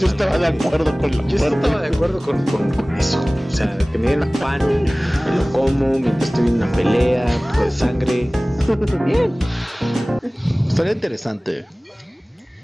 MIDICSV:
0, 0, Header, 1, 5, 480
1, 0, Start_track
1, 0, Tempo, 534759
1, 48, Time_signature, 7, 3, 24, 8
1, 9147, End_track
2, 0, Start_track
2, 0, Title_t, "Reed electric piano"
2, 0, Program_c, 0, 4
2, 290, Note_on_c, 0, 48, 82
2, 291, Note_on_c, 0, 53, 70
2, 294, Note_on_c, 0, 58, 80
2, 294, Note_on_c, 0, 63, 78
2, 295, Note_on_c, 0, 67, 87
2, 739, Note_off_c, 0, 48, 0
2, 739, Note_off_c, 0, 53, 0
2, 740, Note_off_c, 0, 58, 0
2, 741, Note_off_c, 0, 63, 0
2, 741, Note_off_c, 0, 67, 0
2, 765, Note_on_c, 0, 53, 81
2, 766, Note_on_c, 0, 48, 95
2, 771, Note_on_c, 0, 58, 83
2, 771, Note_on_c, 0, 63, 76
2, 773, Note_on_c, 0, 67, 98
2, 1329, Note_off_c, 0, 48, 0
2, 1329, Note_off_c, 0, 53, 0
2, 1332, Note_off_c, 0, 58, 0
2, 1332, Note_off_c, 0, 63, 0
2, 1333, Note_off_c, 0, 67, 0
2, 1361, Note_on_c, 0, 48, 91
2, 1361, Note_on_c, 0, 53, 72
2, 1366, Note_on_c, 0, 58, 78
2, 1367, Note_on_c, 0, 63, 84
2, 1370, Note_on_c, 0, 68, 102
2, 2040, Note_off_c, 0, 48, 0
2, 2040, Note_off_c, 0, 53, 0
2, 2042, Note_off_c, 0, 58, 0
2, 2042, Note_off_c, 0, 63, 0
2, 2044, Note_off_c, 0, 68, 0
2, 2082, Note_on_c, 0, 48, 81
2, 2084, Note_on_c, 0, 53, 68
2, 2085, Note_on_c, 0, 58, 71
2, 2086, Note_on_c, 0, 63, 72
2, 2088, Note_on_c, 0, 65, 91
2, 2312, Note_off_c, 0, 48, 0
2, 2312, Note_off_c, 0, 53, 0
2, 2313, Note_off_c, 0, 58, 0
2, 2314, Note_off_c, 0, 63, 0
2, 2314, Note_off_c, 0, 65, 0
2, 2324, Note_on_c, 0, 53, 66
2, 2325, Note_on_c, 0, 48, 75
2, 2329, Note_on_c, 0, 58, 75
2, 2330, Note_on_c, 0, 63, 75
2, 2333, Note_on_c, 0, 67, 90
2, 2665, Note_off_c, 0, 53, 0
2, 2666, Note_off_c, 0, 48, 0
2, 2667, Note_off_c, 0, 58, 0
2, 2668, Note_off_c, 0, 63, 0
2, 2670, Note_off_c, 0, 67, 0
2, 2680, Note_on_c, 0, 53, 63
2, 2685, Note_on_c, 0, 48, 80
2, 2686, Note_on_c, 0, 63, 69
2, 2687, Note_on_c, 0, 58, 67
2, 2689, Note_on_c, 0, 70, 77
2, 2795, Note_off_c, 0, 48, 0
2, 2795, Note_off_c, 0, 53, 0
2, 2802, Note_off_c, 0, 58, 0
2, 2802, Note_off_c, 0, 63, 0
2, 2803, Note_off_c, 0, 70, 0
2, 2806, Note_on_c, 0, 48, 81
2, 2806, Note_on_c, 0, 53, 69
2, 2812, Note_on_c, 0, 58, 73
2, 2812, Note_on_c, 0, 63, 75
2, 2812, Note_on_c, 0, 65, 89
2, 3410, Note_off_c, 0, 48, 0
2, 3410, Note_off_c, 0, 53, 0
2, 3413, Note_off_c, 0, 58, 0
2, 3413, Note_off_c, 0, 63, 0
2, 3413, Note_off_c, 0, 65, 0
2, 3643, Note_on_c, 0, 48, 78
2, 3645, Note_on_c, 0, 53, 76
2, 3646, Note_on_c, 0, 63, 78
2, 3648, Note_on_c, 0, 58, 73
2, 3649, Note_on_c, 0, 67, 101
2, 4097, Note_off_c, 0, 48, 0
2, 4098, Note_off_c, 0, 53, 0
2, 4099, Note_off_c, 0, 63, 0
2, 4100, Note_off_c, 0, 58, 0
2, 4101, Note_off_c, 0, 67, 0
2, 4127, Note_on_c, 0, 53, 89
2, 4129, Note_on_c, 0, 48, 97
2, 4129, Note_on_c, 0, 58, 79
2, 4131, Note_on_c, 0, 63, 85
2, 4133, Note_on_c, 0, 67, 102
2, 4692, Note_off_c, 0, 48, 0
2, 4692, Note_off_c, 0, 53, 0
2, 4693, Note_off_c, 0, 58, 0
2, 4693, Note_off_c, 0, 63, 0
2, 4695, Note_off_c, 0, 67, 0
2, 4721, Note_on_c, 0, 58, 90
2, 4723, Note_on_c, 0, 48, 84
2, 4724, Note_on_c, 0, 53, 79
2, 4726, Note_on_c, 0, 63, 87
2, 4729, Note_on_c, 0, 67, 98
2, 5401, Note_off_c, 0, 48, 0
2, 5401, Note_off_c, 0, 58, 0
2, 5402, Note_off_c, 0, 53, 0
2, 5403, Note_off_c, 0, 63, 0
2, 5404, Note_off_c, 0, 67, 0
2, 5439, Note_on_c, 0, 48, 79
2, 5441, Note_on_c, 0, 53, 71
2, 5443, Note_on_c, 0, 58, 76
2, 5443, Note_on_c, 0, 63, 73
2, 5446, Note_on_c, 0, 65, 92
2, 5671, Note_off_c, 0, 48, 0
2, 5672, Note_off_c, 0, 53, 0
2, 5673, Note_off_c, 0, 58, 0
2, 5673, Note_off_c, 0, 63, 0
2, 5674, Note_off_c, 0, 65, 0
2, 5686, Note_on_c, 0, 48, 82
2, 5686, Note_on_c, 0, 53, 76
2, 5687, Note_on_c, 0, 58, 82
2, 5688, Note_on_c, 0, 63, 74
2, 5690, Note_on_c, 0, 70, 93
2, 6026, Note_off_c, 0, 48, 0
2, 6026, Note_off_c, 0, 53, 0
2, 6026, Note_off_c, 0, 58, 0
2, 6027, Note_off_c, 0, 63, 0
2, 6028, Note_off_c, 0, 70, 0
2, 6040, Note_on_c, 0, 48, 78
2, 6040, Note_on_c, 0, 53, 69
2, 6043, Note_on_c, 0, 58, 72
2, 6046, Note_on_c, 0, 63, 64
2, 6047, Note_on_c, 0, 67, 77
2, 6140, Note_off_c, 0, 48, 0
2, 6142, Note_off_c, 0, 53, 0
2, 6144, Note_off_c, 0, 58, 0
2, 6144, Note_off_c, 0, 63, 0
2, 6149, Note_off_c, 0, 67, 0
2, 6151, Note_on_c, 0, 48, 84
2, 6153, Note_on_c, 0, 53, 74
2, 6155, Note_on_c, 0, 58, 79
2, 6155, Note_on_c, 0, 63, 78
2, 6160, Note_on_c, 0, 67, 93
2, 6279, Note_on_c, 0, 77, 70
2, 6508, Note_off_c, 0, 77, 0
2, 6516, Note_on_c, 0, 82, 62
2, 6747, Note_off_c, 0, 82, 0
2, 6761, Note_off_c, 0, 48, 0
2, 6762, Note_off_c, 0, 53, 0
2, 6763, Note_off_c, 0, 58, 0
2, 6763, Note_off_c, 0, 63, 0
2, 6766, Note_off_c, 0, 67, 0
2, 7001, Note_on_c, 0, 58, 77
2, 7002, Note_on_c, 0, 48, 92
2, 7002, Note_on_c, 0, 63, 78
2, 7003, Note_on_c, 0, 53, 78
2, 7005, Note_on_c, 0, 67, 91
2, 7454, Note_off_c, 0, 48, 0
2, 7454, Note_off_c, 0, 58, 0
2, 7454, Note_off_c, 0, 63, 0
2, 7455, Note_off_c, 0, 53, 0
2, 7456, Note_off_c, 0, 67, 0
2, 7483, Note_on_c, 0, 48, 84
2, 7483, Note_on_c, 0, 53, 85
2, 7485, Note_on_c, 0, 58, 75
2, 7486, Note_on_c, 0, 63, 79
2, 7487, Note_on_c, 0, 68, 101
2, 8046, Note_off_c, 0, 48, 0
2, 8046, Note_off_c, 0, 53, 0
2, 8047, Note_off_c, 0, 58, 0
2, 8047, Note_off_c, 0, 63, 0
2, 8048, Note_off_c, 0, 68, 0
2, 8075, Note_on_c, 0, 48, 97
2, 8077, Note_on_c, 0, 53, 82
2, 8078, Note_on_c, 0, 63, 74
2, 8079, Note_on_c, 0, 65, 98
2, 8081, Note_on_c, 0, 58, 79
2, 8441, Note_off_c, 0, 48, 0
2, 8442, Note_off_c, 0, 53, 0
2, 8442, Note_off_c, 0, 63, 0
2, 8443, Note_off_c, 0, 65, 0
2, 8444, Note_off_c, 0, 58, 0
2, 8802, Note_on_c, 0, 55, 72
2, 8803, Note_on_c, 0, 50, 77
2, 8807, Note_on_c, 0, 60, 69
2, 8807, Note_on_c, 0, 65, 77
2, 8809, Note_on_c, 0, 70, 83
2, 9028, Note_off_c, 0, 50, 0
2, 9028, Note_off_c, 0, 55, 0
2, 9030, Note_off_c, 0, 60, 0
2, 9030, Note_off_c, 0, 65, 0
2, 9031, Note_off_c, 0, 70, 0
2, 9047, Note_on_c, 0, 50, 78
2, 9050, Note_on_c, 0, 55, 74
2, 9050, Note_on_c, 0, 60, 76
2, 9053, Note_on_c, 0, 65, 82
2, 9055, Note_on_c, 0, 72, 89
2, 9147, Note_off_c, 0, 50, 0
2, 9147, Note_off_c, 0, 55, 0
2, 9147, Note_off_c, 0, 60, 0
2, 9147, Note_off_c, 0, 65, 0
2, 9147, Note_off_c, 0, 72, 0
2, 9147, End_track
3, 0, Start_track
3, 0, Title_t, "Fingered electric bass"
3, 0, Program_c, 1, 33
3, 49, Note_on_c, 1, 37, 94
3, 320, Note_off_c, 1, 37, 0
3, 421, Note_on_c, 1, 37, 78
3, 506, Note_off_c, 1, 37, 0
3, 657, Note_on_c, 1, 37, 87
3, 744, Note_off_c, 1, 37, 0
3, 897, Note_on_c, 1, 37, 90
3, 1253, Note_on_c, 1, 49, 75
3, 1266, Note_off_c, 1, 37, 0
3, 1492, Note_on_c, 1, 41, 72
3, 1506, Note_off_c, 1, 49, 0
3, 1582, Note_off_c, 1, 41, 0
3, 1733, Note_on_c, 1, 32, 96
3, 1913, Note_off_c, 1, 32, 0
3, 2097, Note_on_c, 1, 49, 83
3, 2275, Note_off_c, 1, 49, 0
3, 2336, Note_on_c, 1, 49, 74
3, 2425, Note_off_c, 1, 49, 0
3, 2578, Note_on_c, 1, 41, 76
3, 2847, Note_off_c, 1, 41, 0
3, 2935, Note_on_c, 1, 37, 72
3, 3025, Note_off_c, 1, 37, 0
3, 3176, Note_on_c, 1, 37, 69
3, 3265, Note_off_c, 1, 37, 0
3, 3414, Note_on_c, 1, 39, 98
3, 3685, Note_off_c, 1, 39, 0
3, 3777, Note_on_c, 1, 39, 75
3, 3866, Note_off_c, 1, 39, 0
3, 4015, Note_on_c, 1, 39, 84
3, 4105, Note_off_c, 1, 39, 0
3, 4254, Note_on_c, 1, 39, 86
3, 4611, Note_on_c, 1, 51, 90
3, 4625, Note_off_c, 1, 39, 0
3, 4852, Note_off_c, 1, 51, 0
3, 4852, Note_on_c, 1, 43, 72
3, 4943, Note_off_c, 1, 43, 0
3, 5093, Note_on_c, 1, 34, 94
3, 5274, Note_off_c, 1, 34, 0
3, 5450, Note_on_c, 1, 51, 76
3, 5632, Note_off_c, 1, 51, 0
3, 5689, Note_on_c, 1, 51, 84
3, 5781, Note_off_c, 1, 51, 0
3, 5926, Note_on_c, 1, 43, 75
3, 6199, Note_off_c, 1, 43, 0
3, 6287, Note_on_c, 1, 39, 78
3, 6379, Note_off_c, 1, 39, 0
3, 6529, Note_on_c, 1, 39, 75
3, 6621, Note_off_c, 1, 39, 0
3, 6768, Note_on_c, 1, 37, 98
3, 7040, Note_off_c, 1, 37, 0
3, 7134, Note_on_c, 1, 37, 87
3, 7223, Note_off_c, 1, 37, 0
3, 7370, Note_on_c, 1, 37, 83
3, 7461, Note_off_c, 1, 37, 0
3, 7609, Note_on_c, 1, 37, 80
3, 7968, Note_on_c, 1, 49, 80
3, 7982, Note_off_c, 1, 37, 0
3, 8207, Note_on_c, 1, 41, 71
3, 8220, Note_off_c, 1, 49, 0
3, 8297, Note_off_c, 1, 41, 0
3, 8450, Note_on_c, 1, 34, 107
3, 8629, Note_off_c, 1, 34, 0
3, 8815, Note_on_c, 1, 46, 73
3, 8992, Note_off_c, 1, 46, 0
3, 9052, Note_on_c, 1, 46, 75
3, 9140, Note_off_c, 1, 46, 0
3, 9147, End_track
4, 0, Start_track
4, 0, Title_t, "Muted fingered electric bass strokes"
4, 5810, Note_on_c, 9, 29, 39
4, 5900, Note_off_c, 9, 29, 0
4, 6408, Note_on_c, 9, 29, 35
4, 6498, Note_off_c, 9, 29, 0
4, 9147, End_track
5, 0, Start_track
5, 0, Title_t, "Drums"
5, 49, Note_on_c, 9, 36, 106
5, 49, Note_on_c, 9, 42, 72
5, 139, Note_off_c, 9, 36, 0
5, 139, Note_off_c, 9, 42, 0
5, 290, Note_on_c, 9, 36, 68
5, 291, Note_on_c, 9, 42, 60
5, 380, Note_off_c, 9, 36, 0
5, 381, Note_off_c, 9, 42, 0
5, 531, Note_on_c, 9, 42, 75
5, 542, Note_on_c, 9, 38, 100
5, 621, Note_off_c, 9, 42, 0
5, 631, Note_off_c, 9, 38, 0
5, 770, Note_on_c, 9, 36, 71
5, 772, Note_on_c, 9, 42, 54
5, 860, Note_off_c, 9, 36, 0
5, 862, Note_off_c, 9, 42, 0
5, 1010, Note_on_c, 9, 36, 84
5, 1010, Note_on_c, 9, 42, 72
5, 1099, Note_off_c, 9, 42, 0
5, 1100, Note_off_c, 9, 36, 0
5, 1248, Note_on_c, 9, 42, 61
5, 1250, Note_on_c, 9, 36, 84
5, 1259, Note_on_c, 9, 38, 35
5, 1338, Note_off_c, 9, 42, 0
5, 1340, Note_off_c, 9, 36, 0
5, 1349, Note_off_c, 9, 38, 0
5, 1491, Note_on_c, 9, 36, 77
5, 1492, Note_on_c, 9, 42, 51
5, 1581, Note_off_c, 9, 36, 0
5, 1582, Note_off_c, 9, 42, 0
5, 1732, Note_on_c, 9, 36, 106
5, 1732, Note_on_c, 9, 42, 74
5, 1821, Note_off_c, 9, 42, 0
5, 1822, Note_off_c, 9, 36, 0
5, 1976, Note_on_c, 9, 42, 62
5, 1987, Note_on_c, 9, 38, 30
5, 2066, Note_off_c, 9, 42, 0
5, 2077, Note_off_c, 9, 38, 0
5, 2211, Note_on_c, 9, 42, 81
5, 2222, Note_on_c, 9, 38, 100
5, 2301, Note_off_c, 9, 42, 0
5, 2312, Note_off_c, 9, 38, 0
5, 2453, Note_on_c, 9, 36, 72
5, 2455, Note_on_c, 9, 42, 49
5, 2543, Note_off_c, 9, 36, 0
5, 2545, Note_off_c, 9, 42, 0
5, 2693, Note_on_c, 9, 36, 84
5, 2693, Note_on_c, 9, 42, 77
5, 2782, Note_off_c, 9, 42, 0
5, 2783, Note_off_c, 9, 36, 0
5, 2933, Note_on_c, 9, 36, 73
5, 2937, Note_on_c, 9, 42, 71
5, 3023, Note_off_c, 9, 36, 0
5, 3027, Note_off_c, 9, 42, 0
5, 3173, Note_on_c, 9, 36, 75
5, 3173, Note_on_c, 9, 42, 55
5, 3262, Note_off_c, 9, 36, 0
5, 3262, Note_off_c, 9, 42, 0
5, 3412, Note_on_c, 9, 36, 102
5, 3413, Note_on_c, 9, 42, 83
5, 3502, Note_off_c, 9, 36, 0
5, 3503, Note_off_c, 9, 42, 0
5, 3652, Note_on_c, 9, 36, 59
5, 3653, Note_on_c, 9, 42, 56
5, 3742, Note_off_c, 9, 36, 0
5, 3742, Note_off_c, 9, 42, 0
5, 3889, Note_on_c, 9, 42, 79
5, 3900, Note_on_c, 9, 38, 108
5, 3979, Note_off_c, 9, 42, 0
5, 3989, Note_off_c, 9, 38, 0
5, 4131, Note_on_c, 9, 36, 75
5, 4131, Note_on_c, 9, 42, 57
5, 4221, Note_off_c, 9, 36, 0
5, 4221, Note_off_c, 9, 42, 0
5, 4371, Note_on_c, 9, 36, 92
5, 4371, Note_on_c, 9, 42, 75
5, 4381, Note_on_c, 9, 38, 32
5, 4460, Note_off_c, 9, 42, 0
5, 4461, Note_off_c, 9, 36, 0
5, 4471, Note_off_c, 9, 38, 0
5, 4610, Note_on_c, 9, 42, 61
5, 4611, Note_on_c, 9, 36, 83
5, 4700, Note_off_c, 9, 36, 0
5, 4700, Note_off_c, 9, 42, 0
5, 4851, Note_on_c, 9, 36, 70
5, 4851, Note_on_c, 9, 42, 50
5, 4940, Note_off_c, 9, 36, 0
5, 4940, Note_off_c, 9, 42, 0
5, 5090, Note_on_c, 9, 36, 96
5, 5090, Note_on_c, 9, 42, 76
5, 5180, Note_off_c, 9, 36, 0
5, 5180, Note_off_c, 9, 42, 0
5, 5330, Note_on_c, 9, 42, 55
5, 5420, Note_off_c, 9, 42, 0
5, 5565, Note_on_c, 9, 42, 74
5, 5576, Note_on_c, 9, 38, 102
5, 5655, Note_off_c, 9, 42, 0
5, 5666, Note_off_c, 9, 38, 0
5, 5807, Note_on_c, 9, 42, 54
5, 5809, Note_on_c, 9, 36, 73
5, 5897, Note_off_c, 9, 42, 0
5, 5898, Note_off_c, 9, 36, 0
5, 6047, Note_on_c, 9, 42, 64
5, 6048, Note_on_c, 9, 36, 78
5, 6058, Note_on_c, 9, 38, 28
5, 6137, Note_off_c, 9, 42, 0
5, 6138, Note_off_c, 9, 36, 0
5, 6148, Note_off_c, 9, 38, 0
5, 6286, Note_on_c, 9, 42, 66
5, 6287, Note_on_c, 9, 36, 81
5, 6376, Note_off_c, 9, 42, 0
5, 6377, Note_off_c, 9, 36, 0
5, 6529, Note_on_c, 9, 36, 70
5, 6529, Note_on_c, 9, 42, 57
5, 6618, Note_off_c, 9, 36, 0
5, 6619, Note_off_c, 9, 42, 0
5, 6765, Note_on_c, 9, 42, 68
5, 6767, Note_on_c, 9, 36, 95
5, 6855, Note_off_c, 9, 42, 0
5, 6857, Note_off_c, 9, 36, 0
5, 7006, Note_on_c, 9, 42, 60
5, 7008, Note_on_c, 9, 36, 66
5, 7096, Note_off_c, 9, 42, 0
5, 7098, Note_off_c, 9, 36, 0
5, 7243, Note_on_c, 9, 42, 77
5, 7254, Note_on_c, 9, 38, 104
5, 7333, Note_off_c, 9, 42, 0
5, 7343, Note_off_c, 9, 38, 0
5, 7481, Note_on_c, 9, 42, 63
5, 7486, Note_on_c, 9, 36, 78
5, 7492, Note_on_c, 9, 38, 32
5, 7571, Note_off_c, 9, 42, 0
5, 7576, Note_off_c, 9, 36, 0
5, 7582, Note_off_c, 9, 38, 0
5, 7726, Note_on_c, 9, 42, 77
5, 7727, Note_on_c, 9, 36, 89
5, 7736, Note_on_c, 9, 38, 29
5, 7815, Note_off_c, 9, 42, 0
5, 7817, Note_off_c, 9, 36, 0
5, 7826, Note_off_c, 9, 38, 0
5, 7962, Note_on_c, 9, 42, 67
5, 7967, Note_on_c, 9, 36, 78
5, 8052, Note_off_c, 9, 42, 0
5, 8056, Note_off_c, 9, 36, 0
5, 8203, Note_on_c, 9, 42, 53
5, 8206, Note_on_c, 9, 36, 73
5, 8293, Note_off_c, 9, 42, 0
5, 8295, Note_off_c, 9, 36, 0
5, 8443, Note_on_c, 9, 42, 77
5, 8446, Note_on_c, 9, 36, 106
5, 8533, Note_off_c, 9, 42, 0
5, 8536, Note_off_c, 9, 36, 0
5, 8685, Note_on_c, 9, 42, 53
5, 8775, Note_off_c, 9, 42, 0
5, 8924, Note_on_c, 9, 42, 75
5, 8935, Note_on_c, 9, 38, 99
5, 9014, Note_off_c, 9, 42, 0
5, 9025, Note_off_c, 9, 38, 0
5, 9147, End_track
0, 0, End_of_file